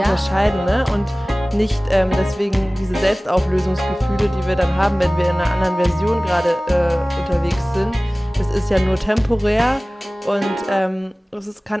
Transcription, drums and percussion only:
0.05 closed hi-hat
0.26 closed hi-hat
0.46 kick, closed hi-hat
0.68 closed hi-hat
0.86 kick, cross-stick, closed hi-hat
1.10 closed hi-hat
1.29 closed hi-hat
1.51 closed hi-hat
1.70 closed hi-hat
1.93 closed hi-hat
2.13 closed hi-hat
2.33 closed hi-hat
2.53 kick, cross-stick, closed hi-hat
2.76 closed hi-hat
2.95 open hi-hat
3.16 closed hi-hat
3.37 closed hi-hat
3.58 closed hi-hat
3.79 closed hi-hat
4.00 closed hi-hat
4.19 kick, cross-stick, closed hi-hat
4.42 closed hi-hat
4.61 closed hi-hat
4.83 cross-stick, closed hi-hat
5.02 closed hi-hat
5.24 closed hi-hat
5.45 closed hi-hat
5.64 closed hi-hat
5.84 kick, cross-stick, closed hi-hat
6.07 closed hi-hat
6.27 open hi-hat
6.49 closed hi-hat
6.69 closed hi-hat
6.90 closed hi-hat
7.10 closed hi-hat
7.32 closed hi-hat
7.51 kick, cross-stick, closed hi-hat
7.74 closed hi-hat
7.93 closed hi-hat
8.15 closed hi-hat
8.34 closed hi-hat
8.56 closed hi-hat
8.77 closed hi-hat
8.97 closed hi-hat
9.17 kick, cross-stick, closed hi-hat
9.40 closed hi-hat
9.59 cross-stick, open hi-hat
9.80 closed hi-hat
10.01 closed hi-hat
10.22 closed hi-hat
10.42 closed hi-hat
10.64 closed hi-hat

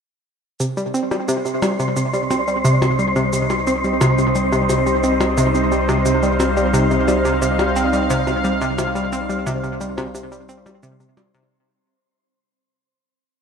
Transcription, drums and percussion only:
0.60 shaker
0.77 shaker
0.94 shaker
1.11 percussion blips, shaker
1.28 shaker
1.46 shaker
1.62 percussion blips, shaker
1.80 shaker
1.96 shaker
2.14 shaker
2.31 percussion blips, shaker
2.48 shaker
2.65 shaker
2.82 percussion blips, shaker
2.99 shaker
3.16 shaker
3.33 shaker
3.50 percussion blips, shaker
3.67 shaker
3.84 shaker
4.01 percussion blips, shaker
4.18 shaker
4.35 shaker
4.52 shaker
4.69 percussion blips, shaker
4.87 shaker
5.03 shaker
5.21 percussion blips, shaker
5.37 shaker
5.55 shaker
5.72 shaker
5.89 percussion blips, shaker
6.06 shaker
6.23 shaker
6.40 percussion blips, shaker
6.57 shaker
6.74 shaker
6.91 shaker
7.08 percussion blips, shaker
7.25 shaker
7.42 shaker
7.59 percussion blips, shaker
7.76 shaker
7.93 shaker
8.10 shaker
8.27 percussion blips, shaker
8.44 shaker
8.61 shaker
8.78 percussion blips, shaker
8.96 shaker
9.13 shaker
9.30 shaker
9.47 percussion blips, shaker
9.64 shaker
9.81 shaker
9.98 percussion blips, shaker
10.15 shaker
10.32 shaker
10.49 shaker
10.66 percussion blips, shaker
10.83 shaker
11.00 shaker
11.17 percussion blips, shaker
11.34 shaker

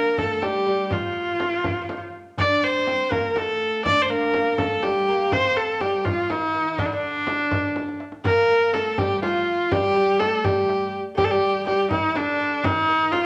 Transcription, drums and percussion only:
0.18 tombak dum, frame drum
0.42 tombak tek, frame drum
0.91 frame drum, tombak dum
1.17 tombak ka
1.40 tombak tek, frame drum
1.64 frame drum, tombak dum
1.89 tombak tek, frame drum
2.14 tombak ka
2.38 tombak dum, frame drum
2.63 tombak ka
2.87 tombak tek, frame drum
3.11 tombak dum, frame drum
3.36 tombak tek, frame drum
3.85 tombak dum, frame drum
4.10 tombak ka
4.34 tombak tek, frame drum
4.58 frame drum, tombak dum
4.83 tombak tek, frame drum
5.32 tombak dum, frame drum
5.57 tombak ka
5.81 tombak tek, frame drum
6.05 frame drum, tombak dum
6.30 tombak tek, frame drum
6.78 tombak dum, frame drum
7.03 tombak ka
7.27 tombak tek, frame drum
7.51 frame drum, tombak dum
7.76 tombak tek, frame drum
7.88 tombak ka
8.00 tombak tek
8.12 tombak ka
8.24 tombak dum, frame drum
8.73 tombak tek, frame drum
8.98 tombak dum, frame drum
9.22 tombak tek, frame drum
9.72 tombak dum, frame drum
10.20 tombak tek, frame drum
10.44 frame drum, tombak dum
10.69 tombak tek
11.18 tombak dum, frame drum
11.66 tombak tek, frame drum
11.91 tombak dum, frame drum
12.15 tombak tek, frame drum
12.64 tombak dum, frame drum
13.12 tombak tek, frame drum

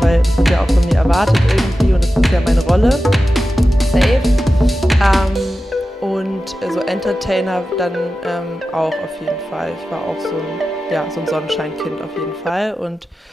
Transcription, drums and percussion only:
0.02 kick, closed hi-hat
0.24 open hi-hat
0.47 kick, clap
0.69 open hi-hat
0.83 closed hi-hat
0.91 kick, closed hi-hat
1.13 open hi-hat
1.27 closed hi-hat
1.36 kick, clap
1.50 clap, closed hi-hat
1.58 snare, open hi-hat
1.72 closed hi-hat
1.80 kick, closed hi-hat
2.02 open hi-hat
2.25 kick, clap
2.47 open hi-hat
2.61 closed hi-hat
2.69 kick, closed hi-hat
2.91 open hi-hat
3.05 closed hi-hat
3.13 kick, clap
3.27 closed hi-hat
3.36 snare, open hi-hat
3.50 closed hi-hat
3.58 kick, closed hi-hat
3.72 closed hi-hat
3.80 snare, open hi-hat
4.02 kick, clap
4.25 open hi-hat
4.38 snare, closed hi-hat
4.47 kick, closed hi-hat
4.69 open hi-hat
4.83 closed hi-hat
4.91 kick, clap
5.05 clap, closed hi-hat
5.13 snare, open hi-hat
5.27 closed hi-hat
5.35 crash

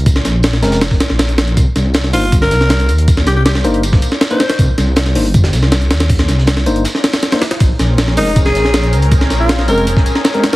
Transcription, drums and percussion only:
0.06 kick, closed hi-hat, tambourine
0.16 snare
0.25 snare, closed hi-hat, tambourine
0.43 snare, closed hi-hat, tambourine
0.53 snare
0.63 snare, closed hi-hat, tambourine
0.72 snare, closed hi-hat, tambourine
0.81 snare, closed hi-hat, tambourine
0.91 kick, snare
1.00 snare, closed hi-hat, tambourine
1.10 snare
1.19 snare, closed hi-hat, tambourine
1.29 closed hi-hat
1.38 snare, closed hi-hat, tambourine
1.48 closed hi-hat
1.57 kick, closed hi-hat, tambourine
1.76 snare, closed hi-hat, tambourine
1.94 snare, closed hi-hat, tambourine
2.04 snare
2.13 open hi-hat
2.23 closed hi-hat
2.32 kick, closed hi-hat, tambourine
2.42 snare
2.51 snare, closed hi-hat, tambourine
2.61 snare
2.69 snare, closed hi-hat, tambourine
2.80 closed hi-hat
2.89 closed hi-hat, tambourine
2.98 closed hi-hat
3.08 kick, closed hi-hat, tambourine
3.17 snare
3.27 snare, closed hi-hat, tambourine
3.45 snare, closed hi-hat, tambourine
3.55 snare
3.64 closed hi-hat, tambourine
3.74 closed hi-hat
3.83 closed hi-hat, tambourine
3.92 kick, snare
4.02 closed hi-hat, tambourine
4.12 snare
4.21 snare, closed hi-hat, tambourine
4.31 closed hi-hat
4.40 snare, closed hi-hat, tambourine
4.50 snare, closed hi-hat
4.59 kick, closed hi-hat, tambourine
4.78 snare, closed hi-hat, tambourine
4.96 snare, closed hi-hat, tambourine
5.06 snare
5.15 open hi-hat
5.25 closed hi-hat
5.34 kick, closed hi-hat, tambourine
5.44 snare
5.53 snare, closed hi-hat, tambourine
5.63 snare
5.72 snare, closed hi-hat, tambourine
5.81 closed hi-hat
5.91 snare, closed hi-hat, tambourine
6.00 snare, closed hi-hat
6.10 kick, closed hi-hat, open hi-hat
6.19 snare, closed hi-hat
6.29 snare, closed hi-hat, tambourine
6.38 snare
6.47 snare, closed hi-hat, tambourine
6.57 snare
6.66 closed hi-hat, tambourine
6.76 closed hi-hat
6.85 snare, closed hi-hat, tambourine
6.95 snare
7.04 snare, closed hi-hat, open hi-hat
7.12 snare, closed hi-hat, tambourine
7.23 snare, closed hi-hat
7.32 snare, closed hi-hat, open hi-hat
7.42 snare, closed hi-hat, tambourine
7.51 snare, closed hi-hat
7.60 kick, closed hi-hat, tambourine
7.79 snare, closed hi-hat, tambourine
7.98 snare, closed hi-hat, tambourine
8.08 snare
8.17 open hi-hat
8.27 closed hi-hat
8.36 kick, closed hi-hat, tambourine
8.46 snare
8.55 snare, closed hi-hat, tambourine
8.65 snare
8.73 snare, closed hi-hat, tambourine
8.83 closed hi-hat
8.93 closed hi-hat, tambourine
9.02 closed hi-hat
9.11 kick, closed hi-hat, tambourine
9.21 snare
9.30 snare, closed hi-hat, tambourine
9.49 snare, closed hi-hat, tambourine
9.59 snare
9.68 closed hi-hat, tambourine
9.78 closed hi-hat
9.87 closed hi-hat, tambourine
9.97 kick, snare
10.06 closed hi-hat, tambourine
10.15 snare
10.24 snare, closed hi-hat, tambourine
10.34 closed hi-hat
10.43 snare, closed hi-hat, tambourine

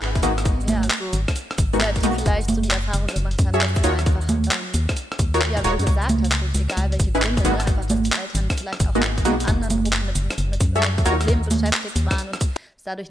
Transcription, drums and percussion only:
0.00 clap, shaker
0.15 kick, closed hi-hat, shaker
0.23 closed hi-hat, shaker
0.38 cross-stick, closed hi-hat, shaker
0.45 kick, closed hi-hat, shaker
0.61 shaker
0.68 closed hi-hat, high conga, shaker
0.83 closed hi-hat, shaker
0.91 clap, shaker
1.13 closed hi-hat, shaker
1.28 kick, cross-stick, closed hi-hat, shaker
1.36 closed hi-hat, shaker
1.51 cross-stick, closed hi-hat
1.58 kick, closed hi-hat, shaker
1.73 shaker
1.81 clap, shaker
1.96 kick, closed hi-hat, shaker
2.03 closed hi-hat, shaker
2.18 closed hi-hat, shaker
2.26 kick, closed hi-hat, shaker
2.41 shaker
2.48 closed hi-hat, high conga, shaker
2.63 closed hi-hat, shaker
2.71 clap, shaker
2.94 closed hi-hat, shaker
3.09 cross-stick, closed hi-hat, shaker
3.16 closed hi-hat, shaker
3.31 closed hi-hat
3.39 kick, closed hi-hat, shaker
3.54 shaker
3.61 clap, shaker
3.76 kick, closed hi-hat, shaker
3.84 closed hi-hat, shaker
3.99 cross-stick, closed hi-hat, shaker
4.06 kick, closed hi-hat, shaker
4.21 shaker
4.29 closed hi-hat, high conga, shaker
4.44 closed hi-hat, shaker
4.51 clap, shaker
4.74 closed hi-hat, shaker
4.89 kick, cross-stick, closed hi-hat, shaker
4.97 closed hi-hat, shaker
5.12 cross-stick, closed hi-hat
5.19 kick, closed hi-hat, shaker
5.34 closed hi-hat, shaker
5.42 clap, shaker
5.57 kick, closed hi-hat, shaker
5.64 closed hi-hat, shaker
5.79 closed hi-hat, shaker
5.87 kick, closed hi-hat, shaker
6.02 shaker
6.09 closed hi-hat, high conga, shaker
6.24 closed hi-hat, shaker
6.32 clap, shaker
6.55 closed hi-hat, shaker
6.70 cross-stick, closed hi-hat, shaker
6.77 closed hi-hat, shaker
6.92 closed hi-hat
7.00 kick, closed hi-hat, shaker
7.15 shaker
7.22 clap, shaker
7.37 kick, closed hi-hat, shaker
7.45 closed hi-hat, shaker
7.60 cross-stick, closed hi-hat, shaker
7.67 kick, closed hi-hat, shaker
7.82 shaker
7.90 closed hi-hat, high conga, shaker
8.05 closed hi-hat, shaker
8.13 clap, shaker
8.35 closed hi-hat, shaker
8.50 kick, cross-stick, closed hi-hat, shaker
8.58 closed hi-hat, shaker
8.73 cross-stick, closed hi-hat
8.80 kick, closed hi-hat, shaker
8.95 shaker
9.03 clap, shaker
9.18 kick, closed hi-hat, shaker
9.25 closed hi-hat, shaker
9.40 closed hi-hat, shaker
9.48 kick, closed hi-hat, shaker
9.63 shaker
9.70 closed hi-hat, high conga, shaker
9.85 closed hi-hat, shaker
9.93 clap, shaker
10.15 closed hi-hat, shaker
10.30 cross-stick, closed hi-hat, shaker
10.38 closed hi-hat, shaker
10.53 closed hi-hat
10.61 kick, closed hi-hat, shaker
10.76 shaker
10.83 clap, shaker
10.98 kick, closed hi-hat, shaker
11.06 closed hi-hat, shaker
11.21 cross-stick, closed hi-hat, shaker
11.28 kick, closed hi-hat, shaker
11.43 shaker
11.51 closed hi-hat, high conga, shaker
11.66 closed hi-hat, shaker
11.73 clap, shaker
11.88 shaker
11.96 closed hi-hat, shaker
12.11 kick, cross-stick, closed hi-hat, shaker
12.18 closed hi-hat, shaker
12.33 cross-stick, closed hi-hat, shaker
12.41 kick, closed hi-hat, shaker

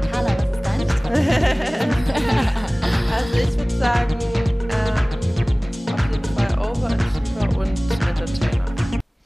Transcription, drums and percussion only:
0.02 closed hi-hat, shaker
0.13 cross-stick, open hi-hat, shaker
0.28 snare, closed hi-hat, shaker
0.39 kick, closed hi-hat, shaker
0.53 cross-stick, closed hi-hat, shaker
0.64 clap, mid tom, open hi-hat, shaker
0.79 shaker
0.90 kick, snare, clap, closed hi-hat, shaker
1.04 closed hi-hat, shaker
1.15 mid tom, open hi-hat, shaker
1.30 closed hi-hat, shaker
1.41 kick, closed hi-hat, shaker
1.55 snare, closed hi-hat, shaker
1.66 open hi-hat, shaker
1.80 cross-stick, snare, closed hi-hat, mid tom, shaker
1.91 kick, clap, closed hi-hat, shaker
2.06 closed hi-hat, shaker
2.17 cross-stick, open hi-hat, shaker
2.31 snare, closed hi-hat, shaker
2.42 kick, closed hi-hat, shaker
2.57 cross-stick, closed hi-hat, shaker
2.68 mid tom, open hi-hat, shaker
2.82 mid tom, shaker
2.93 kick, clap, closed hi-hat, shaker
3.08 closed hi-hat, shaker
3.19 open hi-hat, shaker
3.33 closed hi-hat, shaker
3.44 kick, closed hi-hat, shaker
3.58 snare, closed hi-hat, shaker
3.70 open hi-hat, shaker
3.84 cross-stick, snare, mid tom, shaker
3.95 kick, clap, closed hi-hat, shaker
4.09 closed hi-hat, shaker
4.20 open hi-hat, shaker
4.35 snare, closed hi-hat, shaker
4.46 kick, closed hi-hat, shaker
4.60 cross-stick, closed hi-hat, shaker
4.71 clap, mid tom, open hi-hat, shaker
4.86 shaker
4.97 kick, clap, closed hi-hat, shaker
5.11 closed hi-hat, shaker
5.22 mid tom, open hi-hat, shaker
5.36 closed hi-hat, shaker
5.47 kick, closed hi-hat, shaker
5.62 snare, closed hi-hat, shaker
5.73 open hi-hat, shaker
5.87 cross-stick, snare, closed hi-hat, mid tom, shaker
5.98 kick, clap, closed hi-hat, shaker
6.13 closed hi-hat, shaker
6.24 cross-stick, open hi-hat, shaker
6.38 snare, closed hi-hat, shaker
6.49 kick, closed hi-hat, shaker
6.63 cross-stick, closed hi-hat, shaker
6.75 mid tom, open hi-hat, shaker
6.89 mid tom, shaker
7.00 kick, clap, closed hi-hat, shaker
7.14 closed hi-hat, shaker
7.25 open hi-hat, shaker
7.40 closed hi-hat, shaker
7.51 kick, closed hi-hat, shaker
7.65 snare, closed hi-hat, shaker
7.76 open hi-hat, shaker
7.91 cross-stick, snare, closed hi-hat, mid tom, shaker
8.02 kick, clap, closed hi-hat, shaker
8.16 closed hi-hat, shaker
8.27 open hi-hat, shaker
8.42 snare, closed hi-hat, shaker
8.53 kick, closed hi-hat, shaker
8.67 cross-stick, closed hi-hat, shaker
8.78 clap, mid tom, open hi-hat, shaker
8.92 closed hi-hat, shaker

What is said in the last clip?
Carla, was ist deine Strategie? also ich würde sagen, ähm, auf jeden Fall Overachiever und Entertainer.